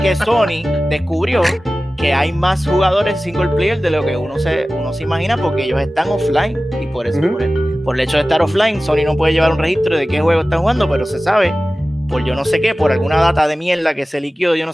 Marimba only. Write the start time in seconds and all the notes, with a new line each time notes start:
3.52 A4
3.85 A#4
4.01 C5
4.35 A#4
4.51 G4
5.02 G4
5.36 F#4
5.53 G4
5.70 A#4
6.21 A4
6.55 A#4
6.72 C5
7.05 A#4
7.22 G4
7.39 G4
7.56 G4
8.23 G4
8.41 D#4
8.91 A4
9.24 A#4
9.41 C5
9.75 A4
9.92 F#4
10.42 F#4
10.76 F#4
10.93 G4
11.09 A4
12.11 F#4
12.45 A4
12.79 A4
12.96 A#4
13.13 A4